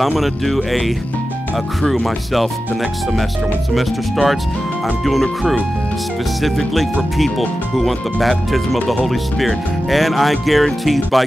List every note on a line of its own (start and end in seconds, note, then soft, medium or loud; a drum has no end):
0.00 0.10 F4 medium
0.00 0.10 C5 soft
0.10 0.35 F1 loud
0.10 0.44 C3 medium
0.10 0.42 F3 medium
0.10 0.43 G#3 medium
0.10 0.44 C4 medium
0.10 0.44 F4 medium
0.10 high bongo medium
0.10 high conga soft
0.10 long guiro medium
0.10 maracas medium
0.27 high bongo soft
0.27 high conga soft
0.27 maracas soft
0.36 0.77 F1 medium
0.44 0.61 F3 soft
0.44 0.61 G#3 medium
0.44 0.61 C4 soft
0.44 0.60 F4 medium
0.44 high bongo medium
0.44 high conga medium
0.44 short guiro medium
0.44 maracas soft
0.61 0.79 F3 medium
0.61 0.79 G#3 medium
0.61 0.78 C4 medium
0.61 0.78 F4 medium
0.61 high conga soft
0.61 short guiro medium
0.61 maracas medium
0.78 0.95 C2 loud
0.78 muted steel-string acoustic guitar stroke medium
0.78 high bongo medium
0.78 high conga soft
0.78 low conga medium
0.78 long guiro medium
0.78 maracas medium
0.95 1.45 C3 loud
0.95 1.11 E3 soft
0.95 1.12 A#3 soft
0.95 1.12 C4 medium
0.95 1.12 E4 medium
0.95 high bongo soft
0.95 high conga soft
0.95 low conga medium
0.95 maracas soft
1.12 1.46 E3 medium
1.12 1.47 A#3 soft
1.12 1.47 C4 soft
1.12 1.47 E4 medium
1.12 1.30 A#5 medium
1.12 high bongo soft
1.12 low bongo medium
1.12 high conga medium
1.12 short guiro medium
1.12 maracas soft
1.30 1.47 G5 medium
1.30 high bongo soft
1.30 short guiro medium
1.30 maracas medium
1.47 1.71 F2 medium
1.47 1.81 C3 medium
1.47 1.80 D#3 medium
1.47 1.81 G#3 medium
1.47 1.81 C4 medium
1.47 1.81 F4 medium
1.47 1.80 G#5 medium
1.47 high bongo medium
1.47 long guiro medium
1.47 maracas medium
1.64 high bongo soft
1.64 high conga soft
1.64 maracas soft
1.73 2.14 F2 medium
1.81 1.98 D#3 soft
1.81 1.98 G#3 soft
1.81 1.98 C4 medium
1.81 1.98 F4 medium
1.81 high bongo medium
1.81 high conga medium
1.81 short guiro medium
1.81 maracas soft
1.98 2.16 D#3 medium
1.98 2.16 G#3 medium
1.98 2.15 C4 medium
1.98 2.15 F4 medium
1.98 short guiro medium
1.98 maracas medium
2.15 2.32 A#1 medium
2.15 muted steel-string acoustic guitar stroke medium
2.15 high bongo medium
2.15 high conga soft
2.15 long guiro medium
2.15 maracas medium
2.32 2.82 A#2 medium
2.32 2.48 A#3 soft
2.32 2.49 C#4 medium
2.32 2.49 F4 medium
2.32 2.49 C5 medium
2.32 high bongo soft
2.32 high conga soft
2.32 maracas soft
2.49 2.83 A#3 soft
2.49 2.84 C#4 medium
2.49 2.84 F4 soft
2.49 2.84 C5 medium
2.49 2.67 A#5 loud
2.49 high bongo soft
2.49 low bongo medium
2.49 high conga soft
2.49 short guiro medium
2.49 maracas soft
2.67 2.84 G5 medium
2.67 high bongo soft
2.67 high conga medium
2.67 short guiro medium
2.67 maracas medium
2.84 3.08 F1 medium
2.84 3.18 C3 medium
2.84 3.17 F3 medium
2.84 3.18 G#3 medium
2.84 3.18 C4 medium
2.84 3.19 F4 medium
2.84 3.01 G#5 loud
2.84 high bongo medium
2.84 long guiro medium
2.84 maracas medium
3.01 3.18 G5 loud
3.01 high bongo soft
3.01 high conga soft
3.01 maracas soft
3.09 3.50 F1 medium
3.18 3.35 F3 soft
3.18 3.35 G#3 soft
3.18 3.35 C4 medium
3.18 3.35 F4 medium
3.18 3.35 F5 medium
3.18 high bongo medium
3.18 high conga medium
3.18 short guiro medium
3.18 maracas soft
3.35 3.53 F3 medium
3.35 3.53 G#3 medium
3.35 3.53 C4 medium
3.35 3.52 F4 medium
3.35 3.52 D#5 loud
3.35 high conga soft
3.35 short guiro medium
3.35 maracas medium
3.52 3.69 C2 loud
3.52 3.69 E5 medium
3.52 muted steel-string acoustic guitar stroke medium
3.52 high bongo medium
3.52 high conga soft
3.52 low conga medium
3.52 long guiro medium
3.52 maracas medium
3.69 3.86 C3 loud
3.69 3.86 E3 medium
3.69 3.87 A#3 medium
3.69 3.87 C4 medium
3.69 3.86 E4 medium
3.69 3.80 A#4 medium
3.69 high bongo soft
3.69 high conga soft
3.69 maracas soft
3.86 4.02 A#2 medium
3.86 4.20 E3 soft
3.86 4.03 A#3 medium
3.86 4.21 A#3 soft
3.86 4.20 C4 soft
3.86 4.21 E4 medium
3.86 4.03 G5 medium
3.86 high bongo soft
3.86 low bongo medium
3.86 high conga medium
3.86 short guiro medium
3.86 maracas soft
4.03 4.19 G2 medium
4.03 4.37 C4 medium
4.03 4.41 G#5 loud
4.03 high bongo soft
4.03 high conga medium
4.03 short guiro medium
4.03 maracas medium
4.20 4.37 F2 medium
4.20 4.54 C3 medium
4.20 4.54 D#3 medium
4.20 4.49 F3 medium
4.20 4.54 G#3 medium
4.20 4.54 C4 medium
4.20 4.49 F4 medium
4.20 4.55 F4 medium
4.20 4.49 F5 medium
4.20 cowbell loud
4.20 long guiro medium
4.20 maracas medium
4.37 4.46 C2 loud
4.37 4.53 C#4 medium
4.37 4.57 A#5 loud
4.37 high conga soft
4.37 maracas soft
4.46 4.87 F3 medium
4.53 4.88 C3 medium
4.53 4.89 D#3 medium
4.53 4.69 G#3 medium
4.53 4.89 G#3 medium
4.53 4.89 C4 medium
4.53 4.88 D#4 medium
4.53 4.88 F4 medium
4.53 4.69 G#4 medium
4.53 4.69 C5 medium
4.53 4.89 C6 loud
4.53 cowbell medium
4.53 high conga medium
4.53 short guiro medium
4.53 maracas soft
4.71 5.00 F3 medium
4.71 5.00 F4 loud
4.71 5.00 F5 loud
4.71 cowbell medium
4.71 high conga soft
4.71 short guiro medium
4.71 maracas medium
4.88 5.05 A#1 loud
4.88 5.36 F4 medium
4.88 5.37 C6 loud
4.88 muted steel-string acoustic guitar stroke medium
4.88 cowbell loud
4.88 long guiro medium
4.88 maracas medium
5.05 5.22 A#1 medium
5.05 5.34 A#3 medium
5.05 5.22 C#4 soft
5.05 5.23 F4 soft
5.05 5.35 A#4 medium
5.05 5.22 C5 soft
5.05 5.35 C5 medium
5.05 high conga soft
5.05 maracas soft
5.23 5.39 F3 medium
5.23 5.39 A#3 medium
5.23 5.40 C#4 medium
5.23 5.39 F4 medium
5.23 5.38 C5 medium
5.23 cowbell medium
5.23 high conga soft
5.23 short guiro medium
5.23 maracas soft
5.39 5.56 A#1 medium
5.39 5.68 F3 medium
5.39 6.07 C4 medium
5.39 5.57 C#4 soft
5.39 5.57 F4 soft
5.39 5.69 F4 medium
5.39 5.69 F5 medium
5.39 6.11 G#5 loud
5.39 short guiro medium
5.39 maracas medium
5.56 5.73 F1 medium
5.56 5.89 C3 medium
5.56 5.90 F3 medium
5.56 5.90 G#3 medium
5.56 5.91 C4 medium
5.56 5.91 F4 medium
5.56 cowbell loud
5.56 high conga soft
5.56 long guiro medium
5.56 maracas medium
5.74 5.82 C2 medium
5.74 6.03 G#3 medium
5.74 6.03 G#4 medium
5.74 6.03 C5 medium
5.74 high conga soft
5.74 maracas soft
5.82 6.23 F2 medium
5.90 6.24 C3 medium
5.90 6.25 F3 medium
5.90 6.25 G#3 medium
5.90 6.25 C4 medium
5.90 6.25 F4 medium
5.90 cowbell medium
5.90 high conga medium
5.90 short guiro medium
5.90 maracas soft
6.07 6.23 G3 medium
6.07 6.25 G#3 medium
6.07 6.23 G4 medium
6.07 6.23 A#4 medium
6.07 6.24 F5 medium
6.07 high conga soft
6.07 short guiro medium
6.07 maracas medium
6.25 6.41 C2 loud
6.25 6.40 E3 medium
6.25 6.41 A#3 medium
6.25 6.40 E4 medium
6.25 6.40 E5 medium
6.25 6.41 G5 medium
6.25 muted steel-string acoustic guitar stroke medium
6.25 cowbell loud
6.25 high conga soft
6.25 low conga medium
6.25 long guiro medium
6.25 maracas medium
6.42 6.58 C2 medium
6.42 6.71 G3 medium
6.42 6.58 A#3 medium
6.42 6.60 A#3 soft
6.42 6.60 C4 soft
6.42 6.59 E4 soft
6.42 6.71 G4 medium
6.42 6.72 A#4 medium
6.42 6.58 G5 medium
6.42 high conga soft
6.42 maracas soft
6.59 6.76 C3 medium
6.59 6.76 E3 medium
6.59 6.65 A#3 medium
6.59 6.76 A#3 medium
6.59 6.77 C4 medium
6.59 6.76 E4 medium
6.59 6.65 G5 medium
6.59 cowbell medium
6.59 high conga medium
6.59 short guiro medium
6.59 maracas soft
6.75 6.92 E2 medium
6.75 6.91 F3 medium
6.75 6.94 A#3 soft
6.75 7.08 C4 medium
6.75 6.93 C4 soft
6.75 6.93 E4 medium
6.75 6.92 F4 medium
6.75 6.92 F5 medium
6.75 7.08 G#5 loud
6.75 high conga medium
6.75 short guiro medium
6.75 maracas medium
6.93 7.10 F2 loud
6.93 7.27 C3 medium
6.93 7.27 D#3 medium
6.93 7.22 F3 medium
6.93 7.27 G#3 medium
6.93 7.28 C4 medium
6.93 7.22 F4 medium
6.93 7.28 F4 medium
6.93 7.22 F5 medium
6.93 cowbell medium
6.93 high conga soft
6.93 long guiro medium
6.93 maracas medium
7.10 7.18 C2 medium
7.10 7.58 D#4 medium
7.10 7.58 A#5 loud
7.10 high conga soft
7.10 maracas soft
7.19 7.60 F3 medium
7.27 7.61 C3 medium
7.27 7.61 D#3 medium
7.27 7.61 G#3 medium
7.27 7.42 G#3 medium
7.27 7.61 C4 medium
7.27 7.61 F4 medium
7.27 7.42 G#4 medium
7.27 7.42 C5 medium
7.27 cowbell medium
7.27 high conga medium
7.27 short guiro medium
7.27 maracas soft
7.44 7.73 F3 medium
7.44 7.73 F4 medium
7.44 7.74 F5 loud
7.44 cowbell medium
7.44 high conga soft
7.44 short guiro medium
7.44 maracas medium
7.59 7.78 A#1 loud
7.59 7.92 F4 medium
7.59 7.93 C6 medium
7.59 muted steel-string acoustic guitar stroke medium
7.59 cowbell loud
7.59 high conga soft
7.59 long guiro medium
7.59 maracas medium
7.78 7.95 A#1 medium
7.78 8.07 A#3 medium
7.78 7.95 C#4 soft
7.78 7.95 F4 soft
7.78 8.08 A#4 medium
7.78 7.95 C5 soft
7.78 8.08 C5 medium
7.78 high conga soft
7.78 maracas soft
7.94 8.12 F3 medium
7.94 8.12 A#3 medium
7.94 8.12 C#4 medium
7.94 8.28 F4 medium
7.94 8.12 F4 medium
7.94 8.11 C5 medium
7.94 8.31 C6 medium
7.94 cowbell medium
7.94 high conga soft
7.94 short guiro medium
7.94 maracas soft
8.13 8.29 G1 medium
8.13 8.41 F3 medium
8.13 8.30 C#4 soft
8.13 8.29 F4 soft
8.13 8.42 F4 medium
8.13 8.42 F5 medium
8.13 high conga medium
8.13 short guiro medium
8.13 maracas medium
8.28 8.46 F1 medium
8.28 8.62 C3 medium
8.28 8.63 F3 medium
8.28 8.63 G#3 medium
8.28 8.46 C4 medium
8.28 8.63 C4 medium
8.28 8.64 F4 loud
8.28 8.46 G#5 medium
8.28 cowbell loud
8.28 long guiro medium
8.28 maracas medium
8.45 8.55 C2 medium
8.45 8.75 G#3 medium
8.45 8.78 F4 medium
8.45 8.75 G#4 medium
8.45 8.76 C5 medium
8.45 8.78 C6 loud
8.45 high conga soft
8.45 maracas soft
8.56 8.96 F2 medium
8.63 8.97 C3 medium
8.63 8.97 F3 medium
8.63 8.98 G#3 medium
8.63 8.98 C4 medium
8.63 8.98 F4 medium
8.63 cowbell medium
8.63 high conga loud
8.63 short guiro medium
8.63 maracas soft
8.80 8.95 G3 medium
8.80 9.28 E4 medium
8.80 8.95 G4 medium
8.80 8.96 A#4 medium
8.80 9.28 A#5 loud
8.80 high bongo loud
8.80 short guiro medium
8.80 maracas medium
8.97 9.14 C2 loud
8.97 9.12 E3 medium
8.97 9.12 E4 medium
8.97 9.13 E5 medium
8.97 muted steel-string acoustic guitar stroke medium
8.97 cowbell loud
8.97 high bongo medium
8.97 high conga soft
8.97 low conga medium
8.97 long guiro medium
8.97 maracas medium
9.14 9.31 C2 medium
9.14 9.43 G3 medium
9.14 9.32 A#3 soft
9.14 9.32 C4 soft
9.14 9.31 E4 soft
9.14 9.43 G4 medium
9.14 9.44 A#4 medium
9.14 low bongo medium
9.14 high conga soft
9.14 maracas soft
9.32 9.48 C3 medium
9.32 9.49 E3 medium
9.32 9.48 A#3 medium
9.32 9.49 A#3 medium
9.32 9.49 C4 medium
9.32 9.48 E4 medium
9.32 9.52 G5 medium
9.32 cowbell medium
9.32 low bongo medium
9.32 high conga medium
9.32 short guiro medium
9.32 maracas soft
9.48 9.65 E2 medium
9.48 9.64 F3 medium
9.48 9.67 A#3 soft
9.48 9.82 C4 medium
9.48 9.66 C4 soft
9.48 9.66 E4 soft
9.48 9.64 F4 medium
9.48 9.64 F5 medium
9.48 9.83 G#5 medium
9.48 low bongo loud
9.48 short guiro medium
9.48 maracas medium
9.65 9.82 F2 medium
9.65 9.98 C3 medium
9.65 9.99 D#3 medium
9.65 9.95 F3 medium
9.65 10.00 G#3 medium
9.65 10.00 C4 medium
9.65 9.95 F4 medium
9.65 10.01 F4 medium
9.65 9.95 F5 medium
9.65 cowbell loud
9.65 long guiro medium
9.65 maracas medium
9.83 9.91 C2 medium
9.83 9.99 C#4 medium
9.83 9.99 A#5 medium
9.83 high conga soft
9.83 maracas soft
9.91 10.32 F3 medium
10.00 10.33 C3 medium
10.00 10.34 D#3 medium
10.00 10.15 G#3 medium
10.00 10.34 G#3 medium
10.00 10.34 C4 medium
10.00 10.32 D#4 medium
10.00 10.34 F4 medium
10.00 10.15 G#4 medium
10.00 10.15 C5 medium
10.00 10.32 C6 medium
10.00 cowbell medium
10.00 high conga medium
10.00 short guiro medium
10.00 maracas soft
10.17 10.45 F3 medium
10.17 10.46 F4 medium
10.17 10.46 F5 medium
10.17 cowbell medium
10.17 short guiro medium
10.17 maracas medium
10.34 10.50 A#1 loud
10.34 10.66 F4 medium
10.34 10.71 C6 medium
10.34 muted steel-string acoustic guitar stroke medium
10.34 cowbell loud
10.34 long guiro medium
10.34 maracas medium
10.51 10.67 A#1 medium
10.51 10.79 A#3 medium
10.51 10.69 C#4 soft
10.51 10.68 F4 soft
10.51 10.79 A#4 medium
10.51 10.68 C5 soft
10.51 10.80 C5 medium
10.51 high conga soft
10.51 maracas soft
10.68 10.85 F3 medium
10.68 10.85 A#3 medium
10.68 10.86 C#4 medium
10.68 10.86 F4 medium
10.68 10.85 C5 medium
10.68 10.86 G5 medium
10.68 cowbell medium
10.68 high conga soft
10.68 short guiro medium
10.68 maracas soft
10.85 11.02 A#1 medium
10.85 11.11 F3 medium
10.85 11.03 C#4 soft
10.85 11.11 F4 medium
10.85 11.03 F4 soft
10.85 11.02 C5 medium
10.85 11.11 F5 medium
10.85 high conga medium
10.85 short guiro medium
10.85 maracas medium
11.02 11.11 F1 loud
11.02 11.11 C3 medium
11.02 11.11 F3 medium
11.02 11.11 G#3 medium
11.02 11.11 C4 medium
11.02 11.11 F4 medium
11.02 cowbell medium
11.02 high conga soft
11.02 long guiro medium
11.02 maracas medium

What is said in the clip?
I'm going to do a, a Cru myself the next semester. When semester starts, I'm doing a crew specifically for people who want the baptism of the Holy Spirit. And I guarantee by